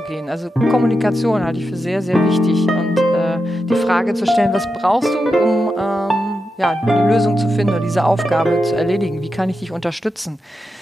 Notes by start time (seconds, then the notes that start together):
Already playing: A#3 D4 C5 D5
0.56 C3
0.61 A#3 D#4
0.66 G4
2.13 F3 A3 D#4 G4
2.68 D#5
2.97 C5
3.70 A#3 A4 C5
4.28 F5
4.55 D#5
5.02 D4 A4 C5 D5
5.26 B4
5.33 F4 A4 C5
6.10 A5
6.64 G5
6.83 A#2
6.87 G#3 D4 G#4 D5 F5
7.68 D5
8.19 D#5
8.25 D5
8.31 C5
8.40 D5
8.45 F4 G#4 C5